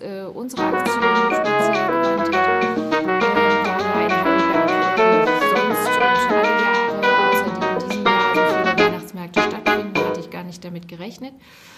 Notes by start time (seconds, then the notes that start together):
0.57 G#1 D#3 F#3 D#4 F#4, high conga, maracas
0.72 F#3 B3 F#4 B4, high conga
0.86 A#3 A#4, high conga, claves, maracas
1.00 D#2 F#3 A#3 F#4 A#4, high conga, maracas
1.15 high conga, maracas
1.30 F#3 D#4 F#4 D#5, high conga, claves
1.44 C#2 G#3 G#4, high conga, maracas
1.60 E4 E5, high conga, maracas
1.73 F#3 F#4, high conga, claves, maracas
1.89 E3 B3 E4 B4, high conga
2.03 high conga, maracas
2.17 F#2 E3 E4, maracas
2.32 F#3 F#4, high conga, claves, maracas
2.48 A#3 A#4, high conga
2.61 B1, high conga, claves, maracas
2.76 D#3 D#4, high conga, maracas
2.91 D#3 D#4, maracas
3.04 F#3 F#4, high conga
3.20 A#3 A#4, high conga, claves, maracas
3.35 F#2 D#3 A#3 D#4 A#4, high conga, maracas
3.50 high conga, maracas
3.65 F#3 G#3 F#4 G#4, high conga, claves, maracas
3.79 F#2 G#3 G#4, high conga, maracas
3.94 E4 E5, high conga, maracas
4.09 F#3 F#4, claves, maracas
4.24 E3 C#4 E4 C#5, high conga
4.39 high conga, maracas
4.53 B1 D#3 E3 D#4 E4, maracas
4.68 F#3 F#4, high conga, claves, maracas
4.82 F#3 F#4, high conga, maracas
4.97 E2 A3 A4, high conga, claves, maracas
5.12 D#3 D#4, high conga, maracas
5.26 D#3 B3 D#4 B4, high conga, maracas
5.41 G#3 C#4 G#4 C#5, high conga, maracas
5.55 B3 B4, high conga, claves, maracas
5.70 B1 D#3 G#3 D#4 G#4, high conga, maracas
5.85 B3 B4, high conga, maracas
6.00 B3 B4, high conga, claves
6.14 D#2, high conga, maracas
6.29 G#3 D#4 G#4 D#5, high conga, maracas
6.44 A#3 A#4, high conga, claves, maracas
6.58 A#3 A#4, high conga, maracas
6.74 high conga, maracas
6.88 A#1 D#3 D#4, maracas
7.03 B3 B4, high conga, claves, maracas
7.17 G3 G4, high conga
7.32 G#1, high conga, claves, maracas
7.47 F#3 F#4, high conga, maracas
7.61 D#3 F#3 D#4 F#4, high conga, maracas
7.76 B3 B4, high conga
7.90 high conga, claves, maracas
8.05 B1 F#3 A#3 F#4 A#4, high conga, maracas
8.20 high conga, maracas
8.34 A#3 D#4 A#4 D#5, high conga, claves, maracas
8.49 G#1 F#3 F#4, high conga, maracas
8.63 F#3 F#4 F#5, high conga, maracas
8.78 G#1 G#3 D#4 F#4 G#4, high conga, claves, maracas
9.36 G#1 G#3 D#4 F#4 G#4, high conga, claves, maracas
9.66 G#1 G#3 D#4 F#4 G#4, high conga, claves, maracas
9.95 G#1 G#3 D#4 F#4 G#4 A#4 B4, low conga, claves, maracas